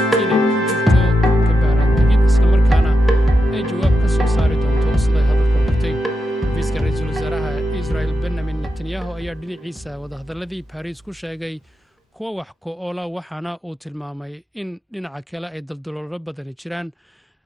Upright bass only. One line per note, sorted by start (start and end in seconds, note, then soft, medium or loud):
0.87 1.94 A1 medium
1.97 3.42 A1 medium
3.83 4.90 A1 medium
4.94 5.67 A1 medium
5.68 5.85 A1 medium
6.42 6.75 G1 medium
6.79 7.87 A1 medium
7.90 9.35 A1 medium
9.76 10.83 A1 medium
10.87 11.23 A1 medium
11.24 11.40 A1 medium